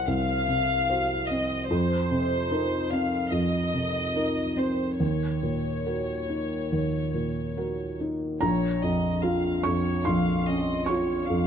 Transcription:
0.00 0.07 C2 medium
0.00 0.48 C3 soft
0.00 0.32 C4 medium
0.00 0.89 F#4 medium
0.00 0.90 C5 medium
0.07 1.66 C2 medium
0.07 1.29 F5 loud
0.48 1.13 C3 soft
0.89 1.26 F#4 medium
0.89 1.26 C5 medium
1.28 1.70 C4 soft
1.28 1.69 D#5 medium
1.68 3.29 F2 medium
1.68 2.88 C5 medium
2.11 2.75 C3 soft
2.51 2.87 D#4 soft
2.51 2.88 A#4 soft
2.90 3.58 C4 soft
2.90 3.32 F5 medium
3.32 4.96 F2 soft
3.32 4.57 D#5 medium
3.74 4.41 C3 soft
4.16 4.54 D#4 soft
4.16 4.54 A#4 soft
4.56 5.00 C4 soft
4.56 5.00 C5 medium
4.99 6.67 D#2 medium
4.99 7.95 C#5 medium
5.43 6.12 A#2 soft
5.86 6.25 F#4 soft
5.86 6.25 A#4 soft
6.29 6.97 D#4 soft
6.72 8.38 D#2 soft
7.14 7.82 A#2 soft
7.57 7.96 F#4 soft
7.57 7.96 A#4 soft
8.00 8.42 D#4 soft
8.41 10.02 A#1 medium
8.41 8.79 C#5 medium
8.41 9.61 A#5 medium
8.81 9.49 F2 soft
8.81 9.23 D#5 medium
9.22 9.89 F4 medium
9.22 9.64 F5 medium
9.63 10.31 F2 medium
9.63 10.05 C#5 medium
9.63 10.02 C#6 medium
10.04 11.47 A#1 medium
10.04 10.46 F5 medium
10.04 10.83 C6 medium
10.47 11.13 C#4 soft
10.47 10.88 D#5 medium
10.86 11.47 F4 medium
10.86 11.27 C#5 medium
10.86 11.47 C#6 medium
11.27 11.47 F2 medium
11.27 11.47 F5 medium

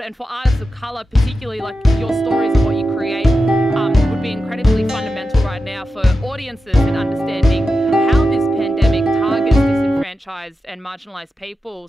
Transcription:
0.45 kick medium
1.15 1.80 A2 medium
1.15 kick medium
1.59 2.29 G4 soft
1.85 2.50 E3 medium
1.85 2.08 E4 soft
1.85 kick medium
2.09 2.99 E4 medium
2.30 3.92 C#4 soft
2.30 3.46 G4 medium
2.55 3.20 A2 medium
2.55 kick medium
3.00 3.24 E4 soft
3.25 3.68 B2 medium
3.25 3.71 E4 medium
3.25 kick medium
3.48 3.94 G4 medium
3.69 3.95 C#3 medium
3.69 3.95 E4 medium
3.95 4.60 D3 medium
3.95 4.65 F#3 medium
3.95 4.65 C4 medium
3.95 6.04 D4 medium
3.95 kick medium
4.65 5.30 F#3 medium
4.65 4.89 A3 soft
4.65 kick medium
4.89 6.75 C4 soft
5.34 5.99 A2 medium
5.34 kick medium
6.04 6.69 F#3 medium
6.04 kick medium
6.74 7.39 A2 medium
6.74 7.43 E3 soft
6.74 7.88 C#4 medium
6.74 7.44 E4 soft
6.74 kick medium
6.78 7.19 G4 medium
7.19 7.91 G4 soft
7.43 8.07 E3 medium
7.43 7.67 E4 medium
7.43 kick medium
7.67 8.56 E4 loud
7.88 9.26 C#4 soft
7.92 9.05 G4 loud
8.13 8.78 A2 medium
8.13 kick medium
8.58 8.82 E4 soft
8.82 9.47 E3 medium
8.82 9.29 E4 medium
8.82 kick medium
9.06 9.98 G4 medium
9.28 9.50 C#4 soft
9.28 9.53 E4 medium
9.51 10.03 A2 medium
9.51 10.03 C#4 medium
9.51 kick medium
9.96 10.03 E3 soft

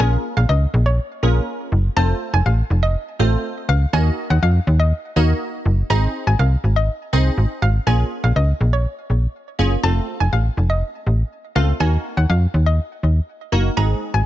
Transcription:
0.00 0.17 A#1 loud
0.00 0.65 A#3 medium
0.00 0.66 C#4 medium
0.00 0.66 F4 medium
0.00 0.66 G#4 medium
0.00 0.66 A#4 medium
0.00 0.21 G#5 loud
0.37 0.45 A#1 loud
0.37 0.47 F5 medium
0.49 0.66 C#2 medium
0.49 0.60 D#5 medium
0.74 0.99 A#1 loud
0.86 1.21 C#5 medium
1.23 1.40 A#1 medium
1.23 1.72 A#3 medium
1.23 1.72 C#4 medium
1.23 1.72 F4 medium
1.23 1.72 G#4 medium
1.23 1.72 A#4 medium
1.72 1.89 F#1 medium
1.96 2.14 F1 loud
1.96 2.62 A3 medium
1.96 2.62 C4 medium
1.96 2.62 F4 medium
1.96 2.62 A4 medium
1.96 2.62 C5 medium
1.96 2.18 A5 loud
2.33 2.42 F1 loud
2.33 2.44 G#5 medium
2.46 2.63 A1 medium
2.46 2.56 F5 medium
2.70 2.96 F1 loud
2.83 3.17 D#5 medium
3.19 3.37 A1 loud
3.19 3.69 A3 medium
3.19 3.69 C4 medium
3.19 3.69 F4 medium
3.19 3.69 A4 medium
3.19 3.69 C5 medium
3.69 3.86 C#2 loud
3.69 3.79 F5 medium
3.93 4.10 D#2 loud
3.93 4.59 A#3 medium
3.93 4.59 D#4 medium
3.93 4.59 F#4 medium
3.93 4.59 A#4 medium
3.93 4.59 D#5 medium
3.93 4.15 G#5 loud
4.30 4.39 D#2 loud
4.30 4.41 F#5 medium
4.43 4.59 F2 loud
4.43 4.53 F5 medium
4.67 4.93 D#2 loud
4.80 5.14 D#5 medium
5.16 5.33 D#2 medium
5.16 5.65 A#3 medium
5.16 5.66 D#4 medium
5.16 5.66 F#4 medium
5.16 5.66 A#4 medium
5.16 5.66 D#5 medium
5.66 5.82 F#1 loud
5.90 6.07 G#1 loud
5.90 6.56 C4 medium
5.90 6.56 D#4 medium
5.90 6.56 G#4 medium
5.90 6.56 C5 medium
5.90 6.56 D#5 medium
5.90 6.11 A#5 loud
6.27 6.35 G#1 loud
6.27 6.38 G#5 medium
6.39 6.56 C2 loud
6.39 6.50 F5 medium
6.64 6.89 G#1 medium
6.76 7.11 D#5 medium
7.13 7.30 C2 medium
7.13 7.62 C4 medium
7.13 7.62 D#4 medium
7.13 7.62 G#4 medium
7.13 7.62 C5 medium
7.13 7.62 D#5 medium
7.38 7.46 G#1 medium
7.62 7.79 G#1 loud
7.62 7.73 F5 medium
7.87 8.04 A#1 loud
7.87 8.52 A#3 medium
7.87 8.52 C#4 medium
7.87 8.53 F4 medium
7.87 8.53 G#4 medium
7.87 8.08 G#5 medium
8.24 8.32 A#1 loud
8.24 8.34 F5 medium
8.36 8.53 C#2 loud
8.36 8.47 D#5 medium
8.61 8.86 A#1 loud
8.73 9.08 C#5 medium
9.10 9.27 A#1 medium
9.59 9.76 F#1 medium
9.59 9.75 A#3 medium
9.59 9.75 C#4 medium
9.59 9.75 F4 medium
9.59 9.75 G#4 loud
9.83 10.00 F1 loud
9.83 10.49 A3 medium
9.83 10.49 C4 medium
9.83 10.49 F4 medium
9.83 10.49 A4 medium
9.83 10.05 A5 loud
10.20 10.29 F1 medium
10.20 10.31 G#5 medium
10.33 10.50 A1 medium
10.33 10.43 F5 medium
10.57 10.83 F1 loud
10.70 11.04 D#5 medium
11.07 11.23 A1 medium
11.55 11.73 C#2 medium
11.55 11.72 A3 medium
11.55 11.72 C4 medium
11.55 11.72 F4 medium
11.55 11.72 A4 medium
11.55 11.66 F5 medium
11.80 11.97 D#2 loud
11.80 12.46 A#3 medium
11.80 12.46 D#4 medium
11.80 12.46 F#4 medium
11.80 12.46 A#4 medium
11.80 12.01 G#5 loud
12.17 12.26 D#2 medium
12.17 12.28 F#5 medium
12.30 12.46 F2 loud
12.30 12.40 F5 medium
12.54 12.79 D#2 medium
12.66 13.01 D#5 medium
13.03 13.20 D#2 medium
13.52 13.69 F#1 loud
13.52 13.69 A#3 medium
13.52 13.69 D#4 medium
13.52 13.69 F#4 medium
13.52 13.69 A#4 medium
13.77 13.94 G#1 loud
13.77 14.26 G#3 medium
13.77 14.26 C4 medium
13.77 14.26 D#4 medium
13.77 14.26 G#4 medium
13.77 13.98 A#5 loud
14.14 14.22 G#1 loud
14.14 14.25 G#5 medium

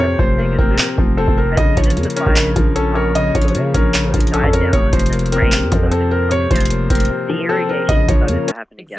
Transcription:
0.00 0.16 F2 loud
0.00 0.78 C3 medium
0.00 0.19 F3 medium
0.00 0.39 A#3 medium
0.00 0.59 C4 loud
0.00 0.78 C5 medium
0.00 0.18 C#5 loud
0.19 0.57 F1 loud
0.19 0.97 F3 medium
0.19 0.56 C5 loud
0.19 kick medium
0.39 1.38 A#3 medium
0.58 0.78 F1 loud
0.58 1.16 C4 medium
0.58 1.14 A#4 medium
0.58 kick medium
0.78 1.57 C3 medium
0.78 clap loud
0.98 1.27 F1 loud
0.98 1.57 F3 medium
0.98 kick medium
1.17 1.57 C4 loud
1.17 1.36 A4 medium
1.28 1.56 F1 loud
1.28 kick medium
1.38 1.56 A#4 medium
1.38 1.57 C5 medium
1.57 1.76 A#1 loud
1.57 2.35 C#3 medium
1.57 1.76 D#5 loud
1.57 kick loud
1.57 closed hi-hat medium
1.77 1.98 A#1 loud
1.77 2.54 F3 medium
1.77 2.14 C#5 medium
1.77 kick medium
1.77 closed hi-hat medium
1.84 closed hi-hat medium
1.90 closed hi-hat medium
1.97 2.06 F2 loud
1.97 2.95 A#3 medium
1.97 closed hi-hat medium
2.03 closed hi-hat medium
2.10 closed hi-hat soft
2.16 2.74 C#4 loud
2.16 2.72 A#4 medium
2.16 closed hi-hat medium
2.26 2.55 A#1 loud
2.26 kick loud
2.36 3.14 C#3 medium
2.36 clap loud
2.36 closed hi-hat medium
2.56 3.32 A#1 loud
2.56 3.33 F3 medium
2.56 kick medium
2.56 closed hi-hat medium
2.76 3.73 C#4 loud
2.76 2.94 A4 medium
2.76 closed hi-hat medium
2.95 3.14 A#4 medium
2.95 3.94 C#5 medium
3.15 3.93 C#3 medium
3.15 3.34 D#5 loud
3.15 closed hi-hat medium
3.35 3.56 A#1 loud
3.35 4.12 F3 medium
3.35 3.72 C#5 loud
3.35 kick medium
3.35 closed hi-hat medium
3.42 closed hi-hat medium
3.48 closed hi-hat soft
3.55 3.73 C#3 loud
3.55 4.53 A#3 medium
3.55 closed hi-hat medium
3.74 4.06 A#1 loud
3.74 4.32 C#4 medium
3.74 4.30 A#4 medium
3.74 kick medium
3.74 closed hi-hat medium
3.94 4.73 C#3 medium
3.94 clap loud
3.94 closed hi-hat medium
4.04 4.13 A1 loud
4.14 4.42 A#1 loud
4.14 4.73 F3 medium
4.14 kick medium
4.14 closed hi-hat medium
4.20 closed hi-hat medium
4.27 closed hi-hat medium
4.34 4.73 C#4 loud
4.34 4.52 A4 medium
4.34 closed hi-hat medium
4.43 4.72 F2 loud
4.43 kick medium
4.53 4.72 A#4 medium
4.53 4.73 C#5 medium
4.53 closed hi-hat medium
4.73 4.92 F1 loud
4.73 5.50 C3 medium
4.73 4.92 C#5 loud
4.73 kick loud
4.73 closed hi-hat medium
4.93 5.40 F1 loud
4.93 5.70 F3 medium
4.93 5.30 C5 medium
4.93 kick medium
4.93 closed hi-hat medium
4.99 closed hi-hat medium
5.06 closed hi-hat medium
5.13 6.11 A#3 medium
5.13 closed hi-hat medium
5.19 closed hi-hat medium
5.26 closed hi-hat soft
5.32 5.90 C4 loud
5.32 5.88 A#4 medium
5.32 closed hi-hat medium
5.42 5.63 F1 loud
5.42 kick loud
5.52 6.29 C3 medium
5.52 clap loud
5.52 closed hi-hat medium
5.62 5.71 F2 loud
5.72 6.48 F2 loud
5.72 6.49 F3 medium
5.72 kick medium
5.72 closed hi-hat medium
5.91 6.89 C4 medium
5.91 6.10 A4 medium
5.91 closed hi-hat medium
6.11 6.30 A#4 medium
6.11 7.10 C5 medium
6.31 7.08 C3 medium
6.31 6.50 C#5 loud
6.31 closed hi-hat medium
6.50 6.89 F1 loud
6.50 7.28 F3 medium
6.50 6.88 C5 medium
6.50 kick medium
6.50 closed hi-hat medium
6.56 closed hi-hat medium
6.60 closed hi-hat medium
6.65 closed hi-hat medium
6.70 7.69 A#3 medium
6.70 closed hi-hat medium
6.90 7.09 F1 loud
6.90 7.48 C4 loud
6.90 7.46 A#4 medium
6.90 kick medium
6.90 closed hi-hat medium
6.95 closed hi-hat medium
7.00 closed hi-hat medium
7.05 closed hi-hat soft
7.10 7.89 C3 medium
7.30 7.89 F3 medium
7.49 7.89 C4 medium
7.49 7.68 A4 medium
7.69 7.88 A#4 medium
7.69 7.89 C5 medium
7.89 8.08 A#1 loud
7.89 8.52 C#3 medium
7.89 8.52 C#4 medium
7.89 8.52 F4 medium
7.89 8.52 A#4 medium
7.89 8.08 D#5 loud
7.89 kick loud
7.89 closed hi-hat medium
8.08 8.30 A#1 loud
8.08 8.52 F3 medium
8.08 8.46 C#5 medium
8.08 kick loud
8.08 closed hi-hat medium
8.28 8.38 F2 loud
8.28 8.52 A#3 medium
8.28 closed hi-hat medium
8.48 8.52 C#4 loud
8.48 8.52 A#4 medium
8.48 closed hi-hat medium

